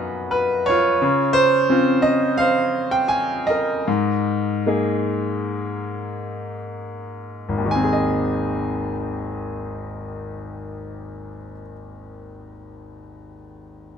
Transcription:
Already playing: F#2 F#3 B3 D#4 D#5 F5 F#5 A#5 B5
0.31 B4
0.66 F4 C#5
1.02 C#3
1.33 C5
1.70 C4 C#4 F4
2.02 D#5
2.38 C5 F5
2.91 G5
3.08 G#5
3.47 A#4 D#5
3.88 G#2
4.66 A#3 D#4 G#4
7.49 G#1
7.58 D#2
7.66 D#3
7.71 G#5
7.75 C4
7.84 G#4
7.93 D#5

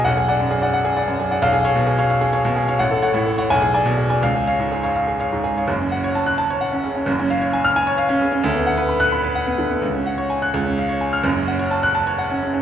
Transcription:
0.04 B1 F#5
0.17 G#4
0.28 D5 F#5
0.40 F#2
0.51 G#4
0.62 D5 F#5
0.73 F#5
0.85 G#4
0.97 D5 F#5
1.08 F#2
1.20 G#4
1.31 D5 F#5
1.42 B1 F5
1.53 G#4
1.65 C#5 F5
1.76 B2
1.87 G#4
1.98 C#5 F5
2.10 F5
2.21 G#4
2.33 C#5 F5
2.45 B2
2.56 G#4
2.68 C#5 F5
2.79 A1 F#5
2.91 A4
3.02 C#5 F#5
3.14 A2
3.26 A4
3.38 C#5 F#5
3.50 B1 G#5
3.62 G#4
3.74 D5 G#5
3.86 B2
3.98 G#4
4.10 D5 G#5
4.23 C#2 F5
4.35 G#4
4.47 C#5 F5
4.60 G#2
4.72 G#4
4.83 C#5 F5
4.96 F5
5.08 G#4
5.20 C#5 F5
5.32 G#2
5.44 G#4
5.57 C#5 F5
5.68 F#1 F#2
5.81 C#4
5.92 F#5
6.04 C#5
6.15 A5
6.26 F#6
6.38 A5
6.50 C#5
6.61 F#5
6.72 C#4
6.84 C#3
6.96 C#4
7.06 F#1 F#2
7.19 C#4
7.30 F5
7.42 C#5
7.53 G#5
7.64 F6
7.76 G#5
7.87 C#5
7.98 F5
8.09 C#4
8.21 C#3
8.32 C#4
8.44 D2
8.55 B3
8.66 F#5
8.78 B4
8.89 B5
9.00 F#6
9.12 B5
9.24 B4
9.35 F#5
9.47 B3
9.58 D3
9.70 B3
9.82 C#2
9.94 C#4
10.06 F#5
10.18 C#5
10.30 G#5
10.42 F#6
10.54 C#2
10.66 C#4
10.78 F5
10.89 C#5
11.01 G#5
11.13 F6
11.24 F#1 F#2
11.36 C#4
11.48 F#5
11.59 C#5
11.71 A5
11.83 F#6
11.95 A5
12.07 C#5
12.18 F#5
12.30 C#4
12.43 C#3
12.54 C#4

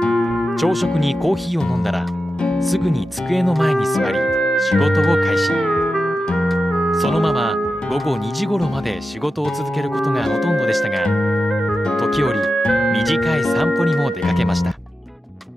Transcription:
Already playing: F4
0.02 A#2
0.47 G4
0.56 F4
0.65 D#4
0.74 F4
0.80 F3 A#3 C#4
1.60 F2
2.39 F3 A#3 C#4
3.17 C3
3.59 G4
3.94 G3 C4 E4
3.99 C5
4.05 A#4
4.13 C5
4.71 G2 A#4
5.49 E3 C4 E4
5.54 G#4
5.94 G4
6.28 F2 A#4
6.71 G#4
7.04 G#3 C4 F4 G#4
7.82 C3
8.61 G#3 C4 F4
9.45 C#3
9.88 G4
10.19 C#5
10.25 G#3 C#4 F4 C5
11.05 G#2 A#4
11.51 C5
11.60 A#4
11.69 G#4
11.76 A#4
11.85 G#3 C#4 F4 G#4
12.27 C#5
12.65 A#2 C5
13.07 A#4
13.44 A#3 C#4 F4 A#4
14.22 F2

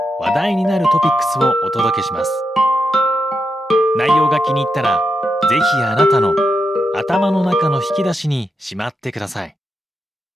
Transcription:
Already playing: A#4 D5 F5 A5 A#5
0.26 F5 A#5
0.65 D5
0.84 C6
1.03 F5 D6
1.41 A#4 E6
1.79 G5 D6
2.18 C5
2.56 G5 C6
2.94 C5 E6
3.32 G5
3.70 A4 D6
4.09 F5 C6
4.47 C5
4.85 F5 D6
5.23 C5
5.42 E6
5.61 F5 F6
5.99 G4 E6
6.37 D5 D6
6.75 A#4
7.13 D5 A#5
7.52 A#4 D6
7.90 D5

